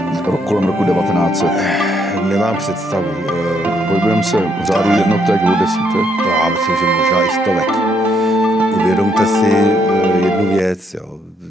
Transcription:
0.00 0.25 C3 medium
0.00 0.20 D5 medium
0.07 0.14 D4 soft
0.15 0.23 D4 soft
0.20 0.30 D5 medium
0.24 2.55 C3 medium
0.24 1.37 C4 medium
0.24 0.65 C5 medium
0.47 2.00 G3 soft
0.62 1.77 G3 medium
0.62 2.19 C4 soft
0.62 1.37 G4 medium
0.67 1.46 G5 medium
0.85 2.38 D4 soft
1.05 2.57 G4 soft
1.40 1.77 F4 medium
1.45 1.86 F5 medium
1.80 2.56 G3 medium
1.80 2.16 G4 medium
1.80 high woodblock medium
1.84 2.04 G5 medium
2.02 2.19 F5 medium
2.17 2.52 F4 medium
2.17 2.57 F5 medium
2.54 3.28 D3 medium
2.54 2.89 D4 medium
2.54 2.96 D5 medium
2.54 high woodblock soft
2.92 3.26 C4 medium
2.92 3.30 C5 medium
3.27 3.66 C3 medium
3.27 3.63 C4 medium
3.27 high woodblock medium
3.32 3.69 C5 medium
3.65 4.73 F3 medium
3.65 3.71 F4 medium
3.65 4.34 F5 loud
3.72 3.80 F4 medium
3.81 3.86 F4 medium
3.88 3.94 F4 soft
3.95 4.01 F4 medium
4.02 4.10 F4 soft
4.02 high woodblock soft
4.11 4.16 F4 medium
4.17 4.25 F4 soft
4.26 4.33 F4 medium
4.33 4.42 A5 medium
4.37 4.73 G4 medium
4.37 4.80 G5 loud
4.74 5.48 F3 medium
4.74 4.84 F4 medium
4.74 high woodblock medium
4.78 4.87 D5 medium
4.78 4.81 F5 loud
4.85 4.93 F4 medium
4.85 5.00 F5 loud
4.93 5.10 G4 medium
4.98 5.14 G5 medium
5.11 5.45 G4 medium
5.15 5.50 G5 loud
5.46 6.20 A3 medium
5.46 6.16 A4 medium
5.46 5.76 A5 loud
5.46 high woodblock soft
5.76 5.86 D6 medium
5.85 6.21 C6 loud
6.18 6.55 C4 medium
6.18 6.53 C5 medium
6.18 6.55 C6 loud
6.18 high woodblock medium
6.55 7.70 C4 loud
6.55 6.61 C5 medium
6.55 7.33 C6 loud
6.63 6.68 C5 medium
6.69 6.76 C5 medium
6.77 6.85 C5 soft
6.87 6.92 C5 medium
6.93 6.98 C5 soft
6.93 low woodblock soft
6.99 7.06 C5 medium
7.07 7.14 C5 soft
7.15 7.23 C5 medium
7.29 7.58 G4 medium
7.29 7.64 G5 medium
7.61 7.68 C5 medium
7.61 7.69 C6 medium
7.67 9.13 A2 medium
7.67 8.04 A3 medium
7.67 8.03 A4 medium
7.67 7.89 A5 medium
7.67 high woodblock medium
7.87 8.07 G5 medium
8.04 9.12 A3 medium
8.04 8.57 A4 medium
8.04 8.79 A5 loud
8.44 high woodblock soft
8.60 8.78 A4 medium
8.78 9.14 G4 medium
8.78 9.14 G5 medium
9.12 10.60 A2 medium
9.12 9.55 A3 medium
9.12 9.36 A5 loud
9.12 high woodblock medium
9.17 9.34 A4 medium
9.34 9.50 G4 medium
9.34 9.50 G5 medium
9.51 10.60 G3 medium
9.51 10.02 G4 medium
9.51 10.25 G5 loud
9.89 high woodblock soft
10.04 10.22 G4 medium
10.23 10.57 F4 medium
10.23 10.60 F5 medium

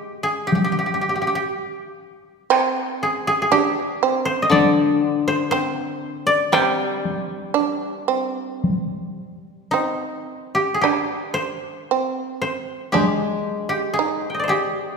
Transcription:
0.00 1.50 G#3 soft
0.00 0.29 G4 medium
0.23 0.53 G#4 medium
0.47 0.55 G4 medium
0.52 0.64 G4 soft
0.52 taiko high soft
0.64 0.72 G4 soft
0.72 0.78 G4 soft
0.79 0.86 G4 soft
0.86 0.94 G4 soft
0.94 1.01 G4 soft
1.01 1.09 G4 soft
1.09 1.15 G4 soft
1.16 1.21 G4 soft
1.22 1.27 G4 soft
1.27 1.35 G4 soft
1.35 3.09 G4 medium
2.50 3.51 C4 medium
2.50 taiko rim medium
3.03 3.27 G#4 medium
3.27 3.41 G#4 medium
3.42 3.58 G#4 medium
3.52 4.02 D4 medium
3.52 5.56 G4 medium
4.03 5.02 C4 medium
4.25 5.27 C5 medium
4.42 4.57 D#5 medium
4.50 7.56 D3 medium
4.50 6.11 D5 medium
4.50 taiko high medium
5.28 5.51 C5 medium
5.51 6.52 C4 medium
5.51 7.23 C5 medium
6.27 7.87 D5 medium
6.52 9.72 G3 medium
6.52 7.54 C4 medium
6.52 9.68 G5 medium
6.52 taiko rim medium
7.05 taiko high soft
7.54 8.08 D4 medium
8.08 9.16 C4 medium
8.64 taiko high soft
9.71 10.83 C4 medium
9.71 12.05 D#4 medium
10.55 10.80 G4 medium
10.74 10.87 G#4 soft
10.81 11.90 D4 medium
10.81 12.85 G4 medium
10.81 taiko rim soft
11.34 12.41 C5 medium
11.91 12.94 C4 medium
12.42 14.13 C5 medium
12.92 14.97 G#3 soft
12.92 13.98 D4 medium
12.92 13.10 G4 medium
12.92 taiko high soft
13.10 13.75 G#4 medium
13.69 14.00 G4 medium
13.94 14.47 G#4 medium
13.99 14.97 D#4 medium
14.30 14.54 G5 soft
14.34 14.97 D#5 soft
14.39 14.97 D5 soft
14.44 14.97 C5 soft
14.48 14.97 G4 medium
14.48 14.97 G#4 soft

